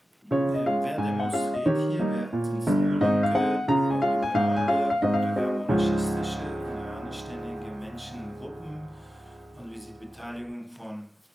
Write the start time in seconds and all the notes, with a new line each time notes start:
0.31 C#3 F4 C#5
0.54 D#5
0.66 G#3 C#4 F4 F5
0.98 G#2 G#5
1.20 F#5
1.32 G#3 C#4 F4 F5
1.54 D#5
1.66 D#3 G4 C#5
1.99 G3 A#3 D#4
2.33 A#2
2.67 G1 G2
3.01 G#2 C4 D#5
3.23 F5
3.35 G#3 C4 D#4 F#5
3.68 C#3 F4 A#5
3.90 G#5
4.02 G#3 C#4 F4 F5
4.23 G#5
4.34 G#2 F5
4.56 G#5
4.68 G#3 C#4 F4 F5
4.90 F5
5.02 G#2 C4 D#5
5.14 F5
5.36 G#3 C4 F#4 D#5
5.69 C#2 G#2 F3 G#3 C#4 F4 C#5